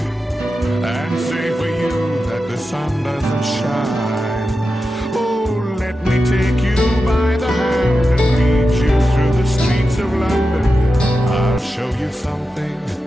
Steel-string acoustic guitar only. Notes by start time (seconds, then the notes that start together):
0.38 B2 F#3 B3 D4 F#4
1.09 F#3 B3 D4 F#4
1.79 F#3 B3
1.83 D4 F#4
3.22 B2 G3 A3 D4 G4
3.92 G3 A3 D4 G4
4.62 G3 A3
4.67 D4 G4
6.05 B2 F#3 B3 D4 F#4
6.41 B3 D4 F#4
6.76 B2 F#3 B3 D4 F#4
7.12 B3 D4 F#4
7.47 F#3 B3 D4 F#4
7.82 B3 D4 F#4
8.17 B2 F#3 B3 D4 F#4
8.87 B2 G3 A3 D4 G4
9.22 A3 D4 G4
9.58 B2 G3 A3 D4
9.95 A3 D4
10.29 G3 A3 D4 G4
10.64 A3 D4 G4
11.00 B2 G3 A3 D4 G4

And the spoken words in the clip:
and say for you that the sun doesn't shine? Oh, let me take you by the hand and lead you through the streets of London. I'll show you something